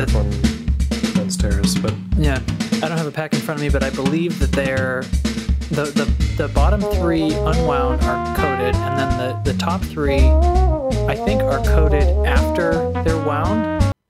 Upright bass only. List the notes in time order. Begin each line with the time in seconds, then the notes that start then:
0.07 C2
0.43 D#2
6.20 G#1
6.56 C2
6.80 muted upright bass stroke
6.92 D#2
7.16 muted upright bass stroke
7.28 C2
7.65 C#2
8.01 D#2
8.37 F2
8.73 G2
9.09 G#2
9.45 F#2
9.81 D#2
10.18 C#2
10.54 C2
10.77 muted upright bass stroke
10.90 A#1
11.14 muted upright bass stroke
11.27 G#1
11.63 C2
11.99 C#2
12.35 D#2
12.72 F2
13.07 G#2
13.44 F2
13.79 G2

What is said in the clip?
have one downstairs. But Yeah, I don't have a pack in front of me, but I believe that they're the the the bottom three unwound are coated, and then the the top three, I think, are coated after they're wound.